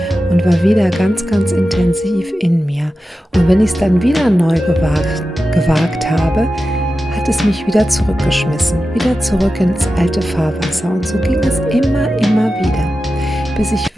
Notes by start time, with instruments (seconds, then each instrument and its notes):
Already playing: clean electric guitar F3 G#3 C#4 F4 A#4, synth keys C#4 F4 G#4 C5, soft synth lead C#5
0.09 fingered electric bass F#2, clean electric guitar F#3 A#4, synth keys C#4 F4 G#4 A#4, soft synth lead C5, kick, closed hi-hat
0.31 clean electric guitar F4
0.51 clean electric guitar C#4, snare, closed hi-hat
0.72 clean electric guitar F4
0.92 clean electric guitar A#3, soft synth lead A#4, snare, closed hi-hat
1.12 clean electric guitar A#4
1.32 fingered electric bass F#2, clean electric guitar C#4, closed hi-hat
1.53 clean electric guitar A#4
1.73 kick, snare
3.33 fingered electric bass D#2, analog synth pad D#3 F#3 D#4, clean electric guitar D#3 A#4, synth keys C#4 F4 F#4 A#4, kick, closed hi-hat
3.54 clean electric guitar D#4
3.74 clean electric guitar C#4, closed hi-hat
3.94 clean electric guitar D#4
4.14 clean electric guitar C#4, snare, clap, closed hi-hat
4.34 clean electric guitar D#4
4.54 fingered electric bass D#2, clean electric guitar C#4, soft synth lead C5, closed hi-hat
4.75 clean electric guitar D#4, kick
4.95 clean electric guitar D#3 A#4, fingered electric bass D#3, synth keys C#4 F4 F#4 A#4, soft synth lead C#5, kick, closed hi-hat
5.16 clean electric guitar D#4
5.35 fingered electric bass A#2, clean electric guitar C#4, soft synth lead D#5, kick, closed hi-hat
5.56 clean electric guitar D#4
5.76 clean electric guitar C#4, soft synth lead F#5, snare, clap, closed hi-hat
5.96 clean electric guitar D#4
6.16 fingered electric bass C#2, clean electric guitar C#3, analog synth pad C4 F4, synth keys D#4 F4 G#4 C5, soft synth lead G#5, kick, closed hi-hat
6.37 clean electric guitar F4
6.57 fingered electric bass C#2, clean electric guitar C#3 G#4, closed hi-hat
6.77 clean electric guitar F4
6.97 clean electric guitar C4, closed hi-hat
7.17 clean electric guitar F4
7.38 clean electric guitar C4, snare, clap, closed hi-hat
7.58 clean electric guitar F4
7.78 fingered electric bass C#2, analog synth pad G#3, clean electric guitar C4, closed hi-hat
7.99 clean electric guitar F4, kick
8.18 fingered electric bass C#3, synth keys D#4 F4 G#4 C5, clean electric guitar G#4, kick, closed hi-hat
8.40 clean electric guitar F4
8.60 fingered electric bass D#2, clean electric guitar C4, kick, closed hi-hat
8.81 clean electric guitar F4
9.00 fingered electric bass C#2, clean electric guitar C4, synth keys F5, snare, clap, closed hi-hat
9.20 clean electric guitar F4, synth keys G#5
9.40 fingered electric bass C2, clean electric guitar C4, synth keys A#5, closed hi-hat
9.62 clean electric guitar F4
9.80 fingered electric bass D#2, analog synth pad D#3 F#3, clean electric guitar D#3 A#4, synth keys C#4 F4 F#4 A#4, kick, closed hi-hat
10.01 clean electric guitar D#4
10.21 clean electric guitar C#4, closed hi-hat
10.42 clean electric guitar D#4
10.61 clean electric guitar C#4, snare, clap, closed hi-hat
10.82 clean electric guitar D#4
11.02 fingered electric bass D#2, clean electric guitar C#4, soft synth lead C5, closed hi-hat
11.23 clean electric guitar D#4, kick
11.42 fingered electric bass D#3, clean electric guitar D#3 A#4, synth keys C#4 F4 F#4 A#4, soft synth lead C#5, kick, closed hi-hat
11.63 clean electric guitar D#4
11.83 fingered electric bass A#2, clean electric guitar C#4, soft synth lead D#5, kick, closed hi-hat
12.04 clean electric guitar D#4
12.23 clean electric guitar C#4, soft synth lead F#5, snare, clap, closed hi-hat
12.44 clean electric guitar D#4
12.63 fingered electric bass C#2, clean electric guitar C#3, analog synth pad F3 C4 F4, synth keys D#4 F4 G#4 A#4, soft synth lead G#5, kick, closed hi-hat
12.72 synth keys C5
12.85 clean electric guitar F4
13.04 fingered electric bass C#2, clean electric guitar C#3 G#4, closed hi-hat
13.25 clean electric guitar F4
13.45 clean electric guitar C4, snare, closed hi-hat
13.66 clean electric guitar F4